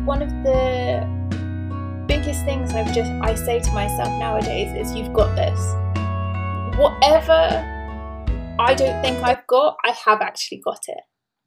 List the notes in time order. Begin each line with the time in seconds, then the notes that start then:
Already playing: B1 B2 F#3 B3 C#4 D#4 F#4 C#5 F#5
0.15 D#4 F#5, kick
0.54 F#2 F#3 C#5, kick
0.93 C#4 D#4
1.31 D#4 F#5, snare
1.70 C#4 C#5
2.09 E2 B3 G#4 E5 G#5, kick
2.47 E3 B4
2.70 G#5
2.86 B3 F#5, snare
3.25 E4 E5 G#5, kick
3.64 B1 E3 B4 G#5, kick
4.03 B3 G#5
4.41 E4 F#5 G#5, snare
4.80 B3 B4
5.18 F#2 A3 A4 E5 F#5, kick
5.57 F#3 C#5
5.95 A3 E4 C#5, snare
6.34 E4 C#5 F#5
6.72 C#2 F#3 B4 C#5, kick
7.11 A3 E4
7.50 E4 A4 F#5, snare
7.88 A3 C#5
8.27 E2 G#3 G#4 E5, kick
8.65 E4 F#4
8.87 G#4
9.04 B3 B4, snare
9.26 C#5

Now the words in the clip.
one of the biggest things I've just I say to myself nowadays is you've got this whatever I don't think I've got, I have actually got it.